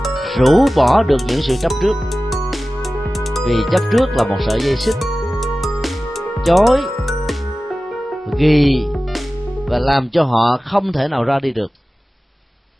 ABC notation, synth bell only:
X:1
M:4/4
L:1/8
Q:1/4=145
K:G#m
V:1 name="Synth bell"
e'2 f'2 z4 | b3 c'4- c' | d'2 g'2 z4 | c'3 d'4- d' |
e'2 f'2 z4 | z8 |]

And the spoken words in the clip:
rũ bỏ được những sự chấp trước. Vì chấp trước là một sợi dây xích chối ghi và làm cho họ không thể nào ra đi được.